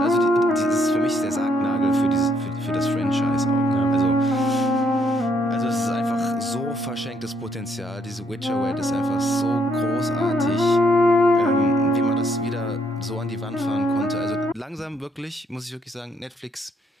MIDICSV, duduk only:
0, 0, Header, 1, 2, 480
1, 0, Start_track
1, 0, Key_signature, -5, "minor"
1, 0, Tempo, 846262
1, 47, Time_signature, 3, 2, 24, 8
1, 1966, Tempo, 867052
1, 3406, Tempo, 906344
1, 5326, Tempo, 873362
1, 6766, Tempo, 848656
1, 8017, End_track
2, 0, Start_track
2, 0, Title_t, "Duduk"
2, 0, Program_c, 0, 69
2, 37, Note_on_c, 0, 65, 90
2, 280, Note_on_c, 0, 63, 77
2, 289, Note_off_c, 0, 65, 0
2, 735, Note_off_c, 0, 63, 0
2, 739, Note_on_c, 0, 63, 50
2, 767, Note_on_c, 0, 61, 66
2, 775, Note_off_c, 0, 63, 0
2, 1003, Note_off_c, 0, 61, 0
2, 1006, Note_on_c, 0, 61, 78
2, 1318, Note_off_c, 0, 61, 0
2, 1485, Note_on_c, 0, 63, 76
2, 1691, Note_off_c, 0, 63, 0
2, 1691, Note_on_c, 0, 63, 46
2, 1718, Note_on_c, 0, 61, 68
2, 1726, Note_off_c, 0, 63, 0
2, 1954, Note_off_c, 0, 61, 0
2, 1958, Note_on_c, 0, 61, 76
2, 2448, Note_on_c, 0, 60, 69
2, 2456, Note_off_c, 0, 61, 0
2, 2927, Note_on_c, 0, 58, 62
2, 2935, Note_off_c, 0, 60, 0
2, 3884, Note_off_c, 0, 58, 0
2, 4633, Note_on_c, 0, 60, 62
2, 4814, Note_on_c, 0, 63, 52
2, 4822, Note_off_c, 0, 60, 0
2, 4859, Note_on_c, 0, 61, 64
2, 4867, Note_off_c, 0, 63, 0
2, 5323, Note_off_c, 0, 61, 0
2, 5326, Note_on_c, 0, 63, 73
2, 5609, Note_on_c, 0, 65, 69
2, 5617, Note_off_c, 0, 63, 0
2, 5660, Note_on_c, 0, 63, 73
2, 5668, Note_off_c, 0, 65, 0
2, 5709, Note_on_c, 0, 61, 68
2, 5717, Note_off_c, 0, 63, 0
2, 5760, Note_on_c, 0, 63, 62
2, 5769, Note_off_c, 0, 61, 0
2, 5815, Note_on_c, 0, 65, 101
2, 5823, Note_off_c, 0, 63, 0
2, 6297, Note_on_c, 0, 61, 80
2, 6305, Note_off_c, 0, 65, 0
2, 6770, Note_off_c, 0, 61, 0
2, 7451, Note_on_c, 0, 63, 51
2, 7501, Note_on_c, 0, 61, 72
2, 7510, Note_off_c, 0, 63, 0
2, 7730, Note_on_c, 0, 63, 75
2, 7739, Note_off_c, 0, 61, 0
2, 8015, Note_off_c, 0, 63, 0
2, 8017, End_track
0, 0, End_of_file